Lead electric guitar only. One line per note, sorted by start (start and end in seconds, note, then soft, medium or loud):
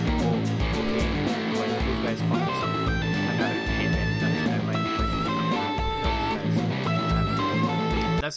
2.35 2.47 G4 medium
2.49 2.61 C5 medium
2.63 2.87 E5 medium
2.88 3.00 G5 medium
3.02 3.39 A5 medium
3.40 4.43 A5 medium
4.75 5.25 E5 loud
5.28 5.53 C5 medium
5.56 5.78 A4 medium
5.79 6.31 A4 loud
6.87 7.38 E5 loud
7.39 7.64 C5 medium
7.69 7.93 A4 loud
7.97 8.21 A4 loud